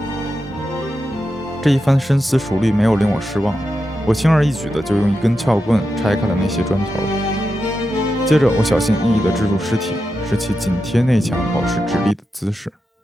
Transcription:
0.00 0.49 G1 medium
0.00 0.49 G2 medium
0.00 0.52 A#3 medium
0.00 0.33 D4 medium
0.00 0.50 G5 medium
0.00 0.23 A#5 medium
0.00 0.50 A#5 medium
0.26 0.34 A5 soft
0.52 1.12 D#2 medium
0.52 1.10 C4 medium
0.52 0.66 D#4 medium
0.52 1.12 A#5 medium
0.56 1.12 C5 soft
0.56 1.12 G5 medium
0.67 0.81 F4 medium
0.82 0.88 G4 medium
0.98 1.14 D#4 medium
1.12 2.08 F1 soft
1.12 2.08 F2 medium
1.12 1.99 A3 soft
1.12 1.71 F4 medium
1.12 2.07 C5 soft
1.12 2.09 F5 soft
1.12 2.08 A5 soft
2.27 3.38 A#1 soft
2.27 3.09 A#2 medium
2.27 2.81 D3 soft
2.27 2.81 F3 soft
2.27 2.81 D4 medium
2.27 4.51 F5 soft
2.85 3.14 G3 soft
2.85 3.42 D4 medium
2.85 3.14 G4 medium
3.14 3.28 F3 soft
3.14 3.29 F4 medium
3.28 3.34 D3 soft
3.28 3.42 D4 medium
3.42 4.55 C2 soft
3.42 4.39 D#3 medium
3.42 3.97 C4 medium
3.42 4.41 D#4 medium
3.98 4.54 A3 medium
4.41 4.46 C3 soft
4.41 4.47 C4 soft
4.54 5.65 A#1 medium
4.54 4.69 D3 medium
4.54 5.10 G3 soft
4.54 4.60 D4 medium
4.54 6.74 D5 medium
4.69 4.83 D#3 medium
4.69 4.75 D#4 medium
4.82 4.96 F3 medium
4.82 4.96 F4 medium
4.97 5.11 G3 medium
4.97 5.11 G4 medium
5.11 5.19 F3 medium
5.11 5.67 F3 medium
5.11 5.21 F4 medium
5.39 5.47 D#3 medium
5.39 5.67 D#4 medium
5.67 6.76 D2 medium
5.67 6.35 D3 medium
5.67 6.76 A#3 medium
5.67 6.36 D4 medium
6.36 6.51 D#3 medium
6.36 6.50 D#4 medium
6.49 6.59 F3 medium
6.49 6.77 F4 medium
6.76 7.90 G1 medium
6.76 7.60 G3 medium
6.76 7.33 G3 medium
6.76 7.59 G4 loud
6.76 8.41 D#5 medium
7.34 7.62 A3 medium
7.60 7.89 A#3 medium
7.60 7.88 A#4 medium
7.90 8.46 A1 medium
7.90 7.99 A3 medium
7.90 8.45 C4 medium
7.90 8.18 A4 loud
8.17 8.24 C4 medium
8.17 8.31 C5 medium
8.31 8.38 A3 medium
8.31 8.46 A4 medium
8.44 9.01 A#1 medium
8.44 8.74 A#3 medium
8.44 9.01 D4 medium
8.44 8.72 A#4 medium
8.44 8.98 D5 medium
8.74 8.89 A3 medium
8.74 8.88 A4 medium
8.88 8.94 G3 medium
8.88 9.02 G4 medium
9.01 9.56 D2 medium
9.01 9.58 F3 medium
9.01 9.59 A#3 medium
9.01 9.59 F4 medium
9.01 9.55 D5 medium
9.59 10.17 F2 medium
9.59 10.16 A3 medium
9.59 10.16 C4 medium
9.59 10.15 A4 medium
9.59 10.17 D#5 medium
10.14 11.12 A#1 medium
10.14 10.22 A#2 soft
10.14 11.04 A#3 soft
10.14 11.02 D4 medium
10.14 11.01 A#4 medium
10.14 11.13 D5 soft
10.24 10.30 A#2 soft
10.32 10.38 A#2 soft
10.39 10.46 A#2 soft
10.47 10.53 A#2 soft
10.54 10.62 A#2 soft
10.63 10.69 A#2 soft
10.70 10.77 A#2 soft
10.79 10.85 A#2 medium
10.87 10.93 A#2 medium
10.94 11.00 A#2 medium
11.02 11.08 A#2 medium
11.09 11.16 A#2 medium
11.18 11.23 A#2 medium
11.24 11.32 A#2 medium
11.32 11.42 A#1 medium
11.32 11.86 F3 medium
11.32 12.11 A#3 medium
11.32 12.11 D4 medium
11.32 11.42 D4 medium
11.32 12.11 D4 medium
11.32 11.85 F4 medium
11.32 11.42 F4 medium
11.32 11.45 D5 medium
11.32 11.86 F5 medium
11.32 11.40 A#5 medium
11.61 11.70 A#1 medium
11.61 11.70 D4 soft
11.61 11.71 F4 soft
11.61 11.76 F5 medium
11.61 11.69 A#5 soft
11.89 11.99 A#1 medium
11.89 12.11 G3 medium
11.89 11.99 D4 medium
11.89 11.99 F4 medium
11.89 12.11 G4 medium
11.89 12.11 D5 medium
11.89 12.11 G5 medium
11.89 11.99 A#5 medium

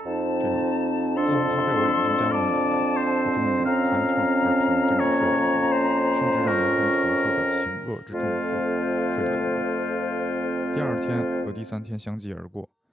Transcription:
0.05 3.62 F2 soft
0.05 1.19 C4 soft
0.05 1.14 D#4 soft
0.05 1.18 A5 soft
1.16 3.65 D4 soft
1.16 1.76 D4 soft
1.16 2.33 A4 medium
1.16 2.36 C6 medium
1.75 4.99 C4 soft
2.32 2.98 D5 medium
2.32 3.33 A5 soft
2.96 3.65 C5 soft
3.65 7.62 F2 soft
3.65 6.44 C#4 soft
3.65 5.01 F5 medium
3.65 6.48 A#5 soft
5.00 6.50 A#3 soft
5.00 5.73 C#5 medium
5.72 6.49 C5 soft
6.46 7.64 C#4 soft
6.46 7.66 F4 soft
6.46 7.94 A#4 soft
6.46 7.30 C#6 soft
8.11 11.44 F2 soft
8.11 11.43 A3 soft
8.11 11.44 C4 soft
8.11 11.41 F4 soft
8.11 11.42 C5 soft

